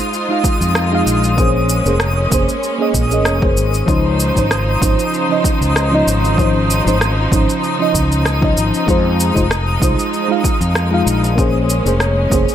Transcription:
Already playing: fm electric piano G#3 D#4 F4 C5, string section G#3 D#4 F4, synth texture D#6
0.13 shaker
0.29 fm electric piano G#3 D#4 F4 F5
0.44 kick, shaker
0.61 fretless electric bass F2, shaker
0.75 cross-stick, shaker
0.91 fm electric piano G#3 D#4 F4 F5
1.06 fretless electric bass A#1, shaker
1.24 shaker
1.37 fm electric piano A#3 C#4 G#4 C5, string section A#3 C#4, kick, shaker
1.69 shaker
1.85 fretless electric bass F1, fm electric piano A#3 C#4 G#4 C5, shaker
2.00 cross-stick, shaker
2.30 fretless electric bass F1, fm electric piano A#3 C#4 G#4 C5, kick, shaker
2.49 shaker
2.63 shaker
2.79 fm electric piano A#3 C#4 G#4 D#5
2.94 fretless electric bass A#1, kick, shaker
3.10 fm electric piano A#3 C#4 G#4 D#5, shaker
3.25 fretless electric bass F1, cross-stick, shaker
3.41 fm electric piano A#3 C#4 G#4 C5, kick
3.57 fretless electric bass G#1, shaker
3.74 shaker
3.86 fretless electric bass C#2, string section C#3 F3 D#4 C5, fm electric piano F3 C#4 D#4 C5, kick, shaker
4.20 shaker
4.35 fretless electric bass G#1, fm electric piano F3 C#4 D#4 C5, kick, shaker
4.51 cross-stick, shaker
4.80 fretless electric bass G#1, fm electric piano F3 C#4 D#4 C5, kick, shaker
4.99 shaker
5.14 shaker
5.28 fm electric piano F3 C#4 D#4 D#5
5.44 kick, shaker
5.61 fretless electric bass C#2, shaker
5.76 cross-stick, shaker
5.91 fm electric piano F3 C#4 D#4 D#5
6.07 fretless electric bass G#1, shaker
6.25 shaker
6.37 fm electric piano F3 C#4 D#4 C5, kick, shaker
6.70 shaker
6.85 fretless electric bass G#1, fm electric piano F3 C#4 D#4 C5, shaker
7.01 cross-stick, shaker
7.31 fretless electric bass G#1, fm electric piano F3 C#4 D#4 C5, kick, shaker
7.50 shaker
7.64 shaker
7.79 fm electric piano F3 C#4 D#4 D#5
7.94 fretless electric bass C#2, kick, shaker
8.12 shaker
8.25 cross-stick, shaker
8.41 fm electric piano F3 C#4 D#4 D#5, kick
8.57 fretless electric bass G#1, shaker
8.74 shaker
8.87 fretless electric bass F2, fm electric piano G#3 D#4 F4 C5, string section G#3, kick, shaker
9.20 shaker
9.34 fretless electric bass F1, fm electric piano G#3 D#4 F4 C5, kick, shaker
9.51 cross-stick, shaker
9.80 fretless electric bass C2, fm electric piano G#3 D#4 F4 C5, kick, shaker
9.99 shaker
10.14 shaker
10.28 fm electric piano G#3 D#4 F4 F5
10.44 kick, shaker
10.61 fretless electric bass F2, shaker
10.75 cross-stick, shaker
10.91 fm electric piano G#3 D#4 F4 F5
11.06 fretless electric bass A#1, shaker
11.24 shaker
11.36 fm electric piano A#3 C#4 G#4, string section A#3 C#4, kick, shaker
11.40 fm electric piano C5
11.70 shaker
11.84 fretless electric bass F1, fm electric piano A#3 C#4 G#4 C5, shaker
12.00 cross-stick, shaker
12.30 fretless electric bass F1, fm electric piano A#3 C#4 G#4 C5, kick, shaker
12.49 shaker

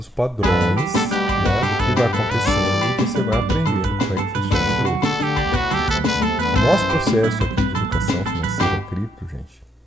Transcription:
0.43 tine electric piano G2, trombone D3, nylon-string guitar D4, clean electric guitar A4, trumpet B4, kick, closed hi-hat, muted conga, low agogo, shekere
0.53 high conga, low conga
0.61 nylon-string guitar B3, closed hi-hat, low conga, shekere
0.70 tine electric piano E3
0.77 clean electric guitar G4, closed hi-hat, low agogo, shekere
0.87 low conga
0.94 trombone D3, tine electric piano G3, nylon-string guitar A3, trumpet A4, snare, closed hi-hat, muted conga, high conga, low agogo, shekere
1.11 trombone B2, tine electric piano G3, nylon-string guitar D4, trumpet G4, clean electric guitar B4, closed hi-hat, low conga
1.20 low conga
1.28 clean electric guitar D5, kick, closed hi-hat, low agogo
1.37 tine electric piano G2, high conga, low conga
1.45 trombone B2, nylon-string guitar B3, trumpet F#4, clean electric guitar B4, kick, closed hi-hat, muted conga, low conga, shekere
1.62 tine electric piano G2, trombone B2, trumpet G4, clean electric guitar A4, closed hi-hat, low conga, low agogo
1.72 high conga, low conga, shekere
1.79 tine electric piano G2, trombone C3, trumpet A4, clean electric guitar B4, kick, closed hi-hat
1.89 low conga
1.96 trombone B2, nylon-string guitar B3, trumpet G4, snare, closed hi-hat, muted conga, low agogo, shekere
2.05 tine electric piano G2
2.13 trombone C3, nylon-string guitar B3, trumpet A4, clean electric guitar B4, closed hi-hat, low conga, low agogo
2.30 tine electric piano G2, trombone D3, trumpet B4, muted clean electric guitar stroke, closed hi-hat, shekere
2.39 low conga, shekere
2.46 tine electric piano G2, nylon-string guitar D4, clean electric guitar A4, trumpet D5, kick, closed hi-hat, muted conga, low agogo, shekere
2.50 trombone G3
2.56 high conga, low conga
2.63 nylon-string guitar B3, closed hi-hat, low conga, shekere
2.73 tine electric piano E3
2.81 clean electric guitar G4, closed hi-hat, low agogo, shekere
2.90 low conga
2.98 tine electric piano G3, nylon-string guitar A3, snare, closed hi-hat, muted conga, high conga, low agogo, shekere
3.15 tine electric piano G3, nylon-string guitar D4, clean electric guitar B4, closed hi-hat, low conga
3.25 low conga
3.32 clean electric guitar D5, kick, closed hi-hat, low agogo
3.42 tine electric piano G2, high conga, low conga
3.49 nylon-string guitar B3, clean electric guitar B4, kick, closed hi-hat, muted conga, low conga, shekere
3.66 tine electric piano G2, clean electric guitar A4, closed hi-hat, low conga, low agogo
3.76 high conga, low conga
3.84 tine electric piano G2, clean electric guitar B4, kick, closed hi-hat
4.00 nylon-string guitar B3, snare, closed hi-hat, muted conga, low agogo, shekere
4.10 tine electric piano G2
4.17 nylon-string guitar B3, clean electric guitar A4, closed hi-hat, high conga, low conga, low agogo
4.35 tine electric piano G2, clean electric guitar B4, closed hi-hat, shekere
4.43 low conga, shekere
4.50 tine electric piano D2, trombone D3, nylon-string guitar D4, clean electric guitar A4, trumpet B4, kick, closed hi-hat, muted conga, low agogo, shekere
4.61 high conga, low conga
4.67 nylon-string guitar B3, closed hi-hat, low conga, shekere
4.78 tine electric piano C3
4.85 clean electric guitar F#4, closed hi-hat, low agogo, shekere
4.95 low conga
5.02 tine electric piano D3, trombone D3, nylon-string guitar A3, trumpet A4, snare, closed hi-hat, muted conga, high conga, low agogo, shekere
5.20 tine electric piano D3, nylon-string guitar D4, trumpet G4, clean electric guitar A4, closed hi-hat, low conga
5.24 trombone D3
5.29 low conga
5.36 clean electric guitar D5, kick, closed hi-hat, low agogo
5.45 tine electric piano D2, high conga, low conga
5.52 nylon-string guitar B3, trumpet F#4, clean electric guitar B4, kick, closed hi-hat, muted conga, low conga, shekere
5.57 trombone A2
5.71 tine electric piano D2, trumpet G4, clean electric guitar A4, closed hi-hat, low conga, low agogo
5.76 trombone B2, high conga, low conga, shekere
5.88 tine electric piano D2, trumpet A4, clean electric guitar B4, kick, closed hi-hat
5.92 trombone C3, low conga
6.04 nylon-string guitar A3, trumpet B4, snare, closed hi-hat, muted conga, low agogo, shekere
6.08 trombone D3
6.14 tine electric piano D2
6.21 nylon-string guitar A3, clean electric guitar A4, trumpet A4, closed hi-hat, high conga, low conga, low agogo
6.26 trombone C3
6.38 tine electric piano E2, clean electric guitar B4, trumpet B4, closed hi-hat, shekere
6.44 trombone D3, low conga, shekere
6.53 tine electric piano A1, nylon-string guitar C4, clean electric guitar A4, trumpet C5, kick, closed hi-hat, muted conga, low conga, low agogo, shekere
6.59 trombone E3
6.64 high conga
6.72 nylon-string guitar B2, closed hi-hat, low conga, shekere
6.81 tine electric piano F#2
6.89 clean electric guitar G4, closed hi-hat, low agogo, shekere
6.98 low conga
7.06 tine electric piano A2, nylon-string guitar A3, snare, closed hi-hat, muted conga, high conga, low agogo, shekere
7.23 tine electric piano A2, nylon-string guitar D4, clean electric guitar E4, closed hi-hat, low conga
7.40 clean electric guitar C5, kick, closed hi-hat, low conga, low agogo
7.49 tine electric piano A1, high conga, low conga
7.57 nylon-string guitar C4, clean electric guitar B4, kick, closed hi-hat, muted conga, shekere
7.75 tine electric piano A1, clean electric guitar A4, closed hi-hat, low conga, low agogo
7.85 high conga
7.92 tine electric piano A1, clean electric guitar B4, kick, closed hi-hat
8.02 low conga
8.08 nylon-string guitar C4, snare, closed hi-hat, high conga, low agogo, shekere
8.18 tine electric piano A1
8.26 nylon-string guitar C4, clean electric guitar A4, closed hi-hat, low conga, low agogo
8.35 shekere
8.43 tine electric piano A1, clean electric guitar B4, closed hi-hat, low conga
8.60 tine electric piano G2, trombone B2, nylon-string guitar G3, clean electric guitar G4, trumpet G4, snare, floor tom, crash, muted conga, low agogo, shekere

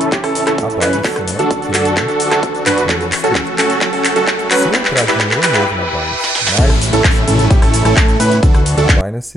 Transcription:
Already playing: string section E3 A3 C#4, riser
0.01 closed hi-hat, shaker
0.12 analog synth bass A1, supersaw synth C#4 E4 G4, grand piano G4, kick, clap, closed hi-hat, shaker
0.24 analog synth bass A1, supersaw synth C#4 E4 A4, grand piano A4, cross-stick, open hi-hat
0.35 open hi-hat, shaker
0.47 analog synth bass A1, supersaw synth C#4 E4 A4, grand piano A4, cross-stick, clap, closed hi-hat, shaker
0.58 analog synth bass A2, supersaw synth C#4 E4 A4, grand piano A4, kick, closed hi-hat, shaker
0.70 closed hi-hat, shaker
0.81 analog synth bass A1, supersaw synth C#4 E4 B4, grand piano B4, clap, open hi-hat, shaker
0.93 closed hi-hat, shaker
1.04 analog synth bass D2, string section D3 D4 F#4 A4, supersaw synth D4 F#4 A4, grand piano A4, kick, clap, closed hi-hat, shaker
1.16 cross-stick, closed hi-hat, shaker
1.28 open hi-hat, shaker
1.39 analog synth bass D2, supersaw synth D4 F#4 A4, grand piano A4, closed hi-hat, shaker
1.51 analog synth bass D2, supersaw synth D4 F#4 A4, grand piano A4, kick, closed hi-hat, shaker
1.62 closed hi-hat, shaker
1.74 analog synth bass D2, supersaw synth D4 F#4 A4, grand piano A4, clap, open hi-hat, shaker
1.85 closed hi-hat, shaker
1.97 analog synth bass D2, supersaw synth D4 F#4 A4, grand piano A4, kick, clap, closed hi-hat, shaker
2.08 analog synth bass D2, supersaw synth D4 F#4 A4, grand piano A4, closed hi-hat, shaker
2.20 open hi-hat, shaker
2.31 analog synth bass D2, supersaw synth D4 F#4 A4, grand piano A4, cross-stick, clap, closed hi-hat, shaker
2.43 analog synth bass D2, supersaw synth D4 F#4 A4, grand piano A4, kick, closed hi-hat, shaker
2.55 closed hi-hat, shaker
2.66 analog synth bass D2, supersaw synth D4 F#4 B4, grand piano B4, clap, open hi-hat, shaker
2.78 closed hi-hat, shaker
2.89 analog synth bass F#1, string section A3 C#4, supersaw synth C#4 F#4 A4, grand piano A4, kick, clap, closed hi-hat, shaker
3.01 closed hi-hat, shaker
3.12 clap, open hi-hat, shaker
3.23 analog synth bass F#1, supersaw synth C#4 F#4 A4, grand piano A4, closed hi-hat, shaker
3.35 analog synth bass F#1, supersaw synth C#4 F#4 A4, kick, clap, closed hi-hat, shaker
3.47 closed hi-hat
3.58 analog synth bass F#1, supersaw synth C#4 F#4 A4, grand piano A4, clap, open hi-hat, shaker
3.70 closed hi-hat, shaker
3.81 analog synth bass F#1, supersaw synth C#4 F#4 A4, grand piano A4, kick, clap, closed hi-hat, shaker
3.93 analog synth bass F#1, supersaw synth C#4 F#4 A4, grand piano A4, open hi-hat
4.05 clap, open hi-hat, shaker
4.16 analog synth bass F#1, supersaw synth C#4 F#4 A4, grand piano A4, closed hi-hat, shaker
4.27 analog synth bass F#1, supersaw synth C#4 F#4 A4, grand piano A4, kick, clap, closed hi-hat, shaker
4.39 closed hi-hat, shaker
4.51 analog synth bass F#2, supersaw synth C#4 F#4 B4, grand piano B4, clap, open hi-hat, shaker
4.62 closed hi-hat, shaker
4.74 analog synth bass E1, string section E3 E4 G4 B4, supersaw synth E4 G4 B4, kick, clap, closed hi-hat, shaker
4.85 clap, closed hi-hat, shaker
4.97 clap, open hi-hat, shaker
5.08 analog synth bass E1, supersaw synth E4 G4 B4, grand piano B4, clap, closed hi-hat, shaker
5.20 analog synth bass E1, supersaw synth E4 G4 B4, grand piano B4, kick, clap, closed hi-hat, shaker
5.31 clap, closed hi-hat, shaker
5.43 analog synth bass E1, supersaw synth E4 G4 B4, grand piano B4, clap, open hi-hat, shaker
5.54 clap, closed hi-hat, shaker
5.66 reverse cymbal
6.24 snare
6.35 snare
6.47 snare
6.58 analog synth bass A1, string section A3 C#4 E4, supersaw synth C#4 E4 A4, grand piano A4, kick, closed hi-hat, crash, downlifter, shaker
6.70 cross-stick, closed hi-hat, shaker
6.81 open hi-hat, ride, shaker
6.93 analog synth bass A1, supersaw synth C#4 E4 A4, grand piano A4, closed hi-hat, shaker
7.04 analog synth bass A1, supersaw synth C#4 E4 A4, kick, clap, closed hi-hat, shaker
7.16 closed hi-hat
7.27 analog synth bass A1, supersaw synth C#4 E4 A4, grand piano A4, open hi-hat, ride, shaker
7.39 closed hi-hat, shaker
7.50 analog synth bass A1, supersaw synth C#4 E4 G4, grand piano G4, kick, closed hi-hat, shaker
7.62 analog synth bass A1, supersaw synth C#4 E4 A4, grand piano A4, cross-stick, open hi-hat
7.74 open hi-hat, ride, shaker
7.85 analog synth bass A1, supersaw synth C#4 E4 A4, grand piano A4, cross-stick, closed hi-hat, shaker
7.97 analog synth bass A2, supersaw synth C#4 E4 A4, grand piano A4, kick, clap, closed hi-hat, shaker
8.08 closed hi-hat, shaker
8.20 analog synth bass A2, supersaw synth C#4 E4 B4, grand piano B4, open hi-hat, ride, shaker
8.31 closed hi-hat, shaker
8.43 analog synth bass D2, string section D3 D4 F#4 A4, supersaw synth D4 F#4 A4, grand piano A4, kick, closed hi-hat, shaker
8.54 cross-stick, closed hi-hat, shaker
8.66 open hi-hat, ride, shaker
8.77 analog synth bass D2, supersaw synth D4 F#4 A4, grand piano A4, closed hi-hat, shaker
8.89 analog synth bass D2, supersaw synth D4 F#4 A4, grand piano A4, kick, clap, closed hi-hat, shaker

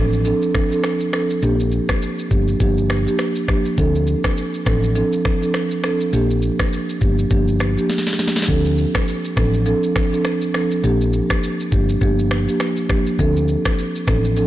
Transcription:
Already playing: fingered electric bass A1, marimba F3 C4 D4 A4
0.13 shaker
0.25 marimba F3 C4 D4 A4, shaker
0.42 shaker
0.55 finger snap, kick, cross-stick
0.71 marimba F3 C4 D4 A4, shaker
0.84 finger snap, cross-stick, shaker
1.00 shaker
1.13 marimba F3 C4 D4 A4, finger snap, cross-stick
1.30 shaker
1.42 fingered electric bass A#1, marimba F3 A#3 D4 G4, shaker
1.60 shaker
1.72 shaker
1.89 finger snap, kick, cross-stick, shaker
2.02 shaker
2.19 shaker
2.31 fingered electric bass G1, marimba F3 A#3 D4 G4, kick, shaker
2.48 shaker
2.60 fingered electric bass G1, marimba F3 A#3 D4 G4, kick, shaker
2.78 shaker
2.90 finger snap, cross-stick
3.07 marimba F3 A#3 D4 G4, shaker
3.19 finger snap, cross-stick, shaker
3.36 shaker
3.48 marimba F3 A#3 D4 G4, finger snap, kick, cross-stick
3.65 shaker
3.78 fingered electric bass D2, marimba F3 C4 D4 A4, kick, shaker
3.95 shaker
4.07 shaker
4.24 finger snap, kick, cross-stick, shaker
4.38 shaker
4.54 shaker
4.66 fingered electric bass A1, marimba F3 C4 D4 A4, finger snap, kick, cross-stick, shaker
4.83 shaker
4.95 marimba F3 C4 D4 A4, shaker
5.13 shaker
5.25 finger snap, kick, cross-stick
5.42 marimba F3 C4 D4 A4, shaker
5.54 finger snap, cross-stick, shaker
5.71 shaker
5.84 marimba F3 C4 D4 A4, finger snap, cross-stick
6.01 shaker
6.13 fingered electric bass A#1, marimba F3 A#3 D4 G4, shaker
6.31 shaker
6.42 shaker
6.59 finger snap, kick, cross-stick, shaker
6.73 shaker
6.90 shaker
7.01 fingered electric bass G1, marimba F3 A#3 D4 G4, kick, shaker
7.19 shaker
7.31 fingered electric bass G1, marimba F3 A#3 D4 G4, kick, shaker
7.48 shaker
7.60 finger snap, cross-stick, shaker
7.77 marimba F3 A#3 D4 G4, shaker
7.89 snare, shaker
7.98 snare
8.06 snare, shaker
8.13 snare
8.19 marimba F3 A#3 D4 G4, snare, shaker
8.28 snare
8.36 snare, shaker
8.42 snare
8.48 fingered electric bass D2, marimba F3 C4 D4 A4, kick, shaker
8.66 shaker
8.78 shaker
8.95 finger snap, kick, cross-stick, shaker
9.08 shaker
9.25 shaker
9.36 fingered electric bass A1, marimba F3 C4 D4 A4, finger snap, kick, cross-stick, shaker
9.54 shaker
9.66 marimba F3 C4 D4 A4, shaker
9.83 shaker
9.96 finger snap, kick, cross-stick
10.12 marimba F3 C4 D4 A4, shaker
10.25 finger snap, cross-stick, shaker
10.42 shaker
10.54 marimba F3 C4 D4 A4, finger snap, cross-stick
10.71 shaker
10.83 fingered electric bass A#1, marimba F3 A#3 D4 G4, shaker
11.01 shaker
11.13 shaker
11.30 finger snap, kick, cross-stick, shaker
11.44 shaker
11.60 shaker
11.72 fingered electric bass G1, marimba F3 A#3 D4 G4, kick, shaker
11.89 shaker
12.01 fingered electric bass G1, marimba F3 A#3 D4 G4, kick, shaker
12.19 shaker
12.31 finger snap, cross-stick
12.48 marimba F3 A#3 D4 G4, shaker
12.60 finger snap, cross-stick, shaker
12.77 shaker
12.89 marimba F3 A#3 D4 G4, finger snap, kick, cross-stick
13.07 shaker
13.19 fingered electric bass D2, marimba F3 C4 D4 A4, kick, shaker
13.37 shaker
13.48 shaker
13.65 finger snap, kick, cross-stick, shaker
13.79 shaker
13.96 shaker
14.07 fingered electric bass A1, marimba F3 C4 D4 A4, finger snap, kick, cross-stick, shaker
14.25 shaker
14.36 marimba F3 C4 D4 A4, shaker

